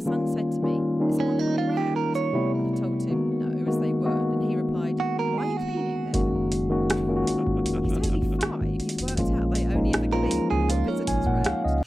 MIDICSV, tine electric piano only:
0, 0, Header, 1, 2, 480
1, 0, Start_track
1, 0, Tempo, 759494
1, 39, Time_signature, 4, 2, 24, 8
1, 7477, End_track
2, 0, Start_track
2, 0, Title_t, "Tine electric piano"
2, 0, Program_c, 0, 4
2, 0, Control_c, 0, 64, 127
2, 34, Note_on_c, 0, 51, 76
2, 38, Note_on_c, 0, 55, 74
2, 40, Note_on_c, 0, 58, 67
2, 43, Note_on_c, 0, 61, 73
2, 47, Control_c, 0, 64, 0
2, 47, Note_on_c, 0, 65, 84
2, 174, Control_c, 0, 64, 127
2, 352, Note_off_c, 0, 51, 0
2, 354, Note_off_c, 0, 55, 0
2, 356, Note_off_c, 0, 58, 0
2, 357, Note_off_c, 0, 61, 0
2, 359, Note_off_c, 0, 65, 0
2, 393, Note_on_c, 0, 51, 76
2, 397, Note_on_c, 0, 55, 74
2, 399, Note_on_c, 0, 58, 69
2, 402, Note_on_c, 0, 61, 69
2, 406, Note_on_c, 0, 65, 87
2, 607, Note_off_c, 0, 51, 0
2, 609, Note_off_c, 0, 55, 0
2, 610, Note_off_c, 0, 58, 0
2, 611, Note_off_c, 0, 61, 0
2, 613, Note_off_c, 0, 65, 0
2, 631, Note_on_c, 0, 51, 81
2, 634, Note_on_c, 0, 55, 69
2, 637, Note_on_c, 0, 58, 76
2, 640, Note_on_c, 0, 61, 76
2, 643, Note_on_c, 0, 63, 85
2, 1467, Note_off_c, 0, 55, 0
2, 1472, Note_on_c, 0, 48, 91
2, 1475, Note_off_c, 0, 51, 0
2, 1475, Note_on_c, 0, 55, 75
2, 1478, Note_off_c, 0, 58, 0
2, 1478, Note_on_c, 0, 57, 81
2, 1480, Note_off_c, 0, 61, 0
2, 1481, Note_off_c, 0, 63, 0
2, 1481, Note_on_c, 0, 59, 84
2, 1484, Note_on_c, 0, 64, 95
2, 1489, Control_c, 0, 64, 0
2, 1587, Control_c, 0, 64, 127
2, 1897, Note_off_c, 0, 48, 0
2, 1898, Note_off_c, 0, 55, 0
2, 1900, Note_off_c, 0, 57, 0
2, 1901, Note_off_c, 0, 59, 0
2, 1903, Note_off_c, 0, 64, 0
2, 1954, Note_on_c, 0, 51, 79
2, 1957, Note_on_c, 0, 56, 73
2, 1961, Note_on_c, 0, 58, 70
2, 1964, Note_on_c, 0, 59, 70
2, 1966, Control_c, 0, 64, 0
2, 1966, Note_on_c, 0, 66, 85
2, 2060, Control_c, 0, 64, 127
2, 2273, Note_off_c, 0, 51, 0
2, 2274, Note_off_c, 0, 56, 0
2, 2276, Note_off_c, 0, 58, 0
2, 2278, Note_off_c, 0, 59, 0
2, 2279, Note_off_c, 0, 66, 0
2, 2314, Note_on_c, 0, 51, 79
2, 2317, Note_on_c, 0, 56, 74
2, 2320, Note_on_c, 0, 58, 72
2, 2323, Note_on_c, 0, 59, 69
2, 2325, Note_on_c, 0, 66, 82
2, 2527, Note_off_c, 0, 51, 0
2, 2529, Note_off_c, 0, 56, 0
2, 2530, Note_off_c, 0, 58, 0
2, 2532, Note_off_c, 0, 59, 0
2, 2533, Note_off_c, 0, 66, 0
2, 2555, Note_on_c, 0, 51, 78
2, 2557, Note_on_c, 0, 56, 70
2, 2559, Note_on_c, 0, 58, 72
2, 2563, Note_on_c, 0, 59, 69
2, 2565, Note_on_c, 0, 66, 91
2, 3399, Note_off_c, 0, 51, 0
2, 3400, Note_off_c, 0, 56, 0
2, 3401, Note_off_c, 0, 58, 0
2, 3403, Note_off_c, 0, 59, 0
2, 3405, Note_off_c, 0, 66, 0
2, 3873, Note_on_c, 0, 51, 75
2, 3876, Note_on_c, 0, 56, 69
2, 3879, Note_on_c, 0, 58, 70
2, 3882, Note_on_c, 0, 61, 67
2, 3885, Note_on_c, 0, 66, 86
2, 3888, Control_c, 0, 64, 0
2, 4014, Control_c, 0, 64, 127
2, 4192, Note_off_c, 0, 51, 0
2, 4194, Note_off_c, 0, 56, 0
2, 4195, Note_off_c, 0, 58, 0
2, 4197, Note_off_c, 0, 61, 0
2, 4198, Note_off_c, 0, 66, 0
2, 4231, Note_on_c, 0, 51, 82
2, 4234, Note_on_c, 0, 56, 70
2, 4237, Note_on_c, 0, 58, 69
2, 4240, Note_on_c, 0, 61, 69
2, 4244, Note_on_c, 0, 66, 90
2, 4446, Note_off_c, 0, 51, 0
2, 4447, Note_off_c, 0, 56, 0
2, 4449, Note_off_c, 0, 58, 0
2, 4450, Note_off_c, 0, 61, 0
2, 4452, Note_off_c, 0, 66, 0
2, 4474, Note_on_c, 0, 51, 74
2, 4476, Note_on_c, 0, 56, 70
2, 4480, Note_on_c, 0, 58, 73
2, 4482, Note_on_c, 0, 61, 69
2, 4486, Note_on_c, 0, 65, 69
2, 4524, Note_off_c, 0, 65, 0
2, 4528, Note_on_c, 0, 66, 86
2, 5319, Note_off_c, 0, 51, 0
2, 5320, Note_off_c, 0, 56, 0
2, 5322, Note_off_c, 0, 58, 0
2, 5323, Note_off_c, 0, 61, 0
2, 5346, Note_off_c, 0, 66, 0
2, 5796, Note_on_c, 0, 53, 75
2, 5800, Note_on_c, 0, 56, 70
2, 5803, Note_on_c, 0, 58, 68
2, 5805, Note_on_c, 0, 61, 70
2, 5806, Control_c, 0, 64, 0
2, 5809, Note_on_c, 0, 65, 88
2, 5934, Control_c, 0, 64, 127
2, 6114, Note_off_c, 0, 53, 0
2, 6115, Note_off_c, 0, 56, 0
2, 6117, Note_off_c, 0, 58, 0
2, 6118, Note_off_c, 0, 61, 0
2, 6120, Note_off_c, 0, 65, 0
2, 6154, Note_on_c, 0, 53, 73
2, 6158, Note_on_c, 0, 56, 72
2, 6162, Note_on_c, 0, 58, 70
2, 6165, Note_on_c, 0, 61, 71
2, 6167, Note_on_c, 0, 63, 88
2, 6367, Note_off_c, 0, 53, 0
2, 6369, Note_off_c, 0, 56, 0
2, 6371, Note_off_c, 0, 58, 0
2, 6373, Note_off_c, 0, 61, 0
2, 6374, Note_off_c, 0, 63, 0
2, 6395, Note_on_c, 0, 53, 76
2, 6398, Note_on_c, 0, 56, 69
2, 6400, Note_on_c, 0, 58, 73
2, 6404, Note_on_c, 0, 61, 68
2, 6407, Note_on_c, 0, 65, 89
2, 7000, Note_on_c, 0, 80, 74
2, 7111, Note_off_c, 0, 80, 0
2, 7119, Note_on_c, 0, 78, 68
2, 7231, Note_off_c, 0, 78, 0
2, 7239, Note_off_c, 0, 53, 0
2, 7240, Note_on_c, 0, 77, 68
2, 7241, Note_off_c, 0, 56, 0
2, 7242, Note_off_c, 0, 58, 0
2, 7244, Note_off_c, 0, 61, 0
2, 7245, Note_off_c, 0, 65, 0
2, 7352, Note_off_c, 0, 77, 0
2, 7360, Note_on_c, 0, 75, 67
2, 7471, Note_off_c, 0, 75, 0
2, 7477, End_track
0, 0, End_of_file